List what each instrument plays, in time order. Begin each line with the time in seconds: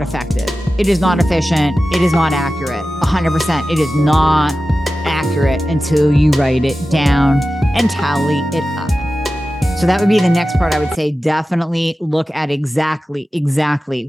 Already playing: 808-style bass G#1, ambient pad C#3 G#3 F4 A#4, fm electric piano G#3 A#3 B3 C#4 F4 A#4
0.11 closed hi-hat
0.21 closed hi-hat
0.30 808-style bass A#1, kick, closed hi-hat
0.39 closed hi-hat
0.47 snare, closed hi-hat
0.67 808-style bass A#1, kick
0.84 open hi-hat
1.03 808-style bass C#2, fm electric piano G#3 A#3 C#4 F4 G#4
1.20 808-style bass D#2, ambient pad D#3 F#3 C#4 F4, fm electric piano F#3 C#4 D#4 F4 A#4, flute A#5, kick, closed hi-hat
1.56 closed hi-hat
1.77 808-style bass D#2, flute C#6, kick
1.93 snare, closed hi-hat
2.14 cross-stick
2.30 fm electric piano F3 C#4 D#4 F4 G#4, open hi-hat
2.36 fm electric piano F#3
2.67 flute D#6, closed hi-hat
3.03 808-style bass D#2, kick, closed hi-hat
3.24 flute D#6
3.40 snare, closed hi-hat
3.76 flute C#6, open hi-hat
3.96 fm electric piano F#3 C#4 D#4 F4 C#5
4.08 flute A5
4.12 808-style bass D#2, fm electric piano F#3 C#4 D#4 F4 G4, ambient pad F4, flute A#5, kick, closed hi-hat
4.21 fm electric piano G#4
4.49 closed hi-hat
4.69 808-style bass D#2, kick
4.86 snare, closed hi-hat
5.06 cross-stick
5.22 808-style bass F#2, fm electric piano F#3 C#4 D#4 F4 A#4, open hi-hat
5.43 808-style bass D#2, kick
5.60 closed hi-hat
5.97 closed hi-hat
6.16 808-style bass D#2, kick
6.33 snare, closed hi-hat
6.69 open hi-hat
6.89 fm electric piano F#3 C#4 D#4 F4 C#5
7.06 808-style bass B1, ambient pad C#3 B3 D#4 A#4, fm electric piano F#3 B3 C#4 D#4 A#4, flute F#5, kick, closed hi-hat
7.42 808-style bass D#2, closed hi-hat
7.62 808-style bass F#2, flute G#5, kick
7.79 flute A#5, snare, closed hi-hat
7.99 cross-stick
8.15 fm electric piano F#3 B3 C#4 D#4 C#5, open hi-hat
8.52 flute A#5, closed hi-hat
8.89 808-style bass B1, flute G#5, kick, closed hi-hat
9.25 snare, closed hi-hat
9.62 808-style bass D#2, ambient pad D#3 A#3 C#4 D#4, fm electric piano F3 F#3 C#4 D#4 A#4, flute F#5, kick, open hi-hat
9.99 808-style bass A#2, closed hi-hat
10.18 snare
10.35 closed hi-hat
10.55 808-style bass D#2, kick
10.72 snare, closed hi-hat
10.92 cross-stick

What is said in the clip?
effective. It is not efficient. It is not accurate. 100%. It is not accurate until you write it down and tally it up. So that would be the next part I would say definitely look at exactly exactly